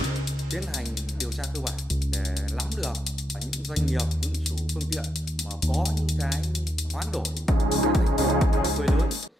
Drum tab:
HH |xxxxxxxxxxxxxxxx|xxxxxxxxxxxxxxxx|xxxxxxxxxxxxxxxx|xxxxxxxxxxxxxxxx|
SD |----------------|----------------|----------------|----------------|
BD |----------------|----------------|----------------|----------------|

HH |xxoxxxoxxxoxxxox|
SD |---r------------|
BD |o---o---o---o---|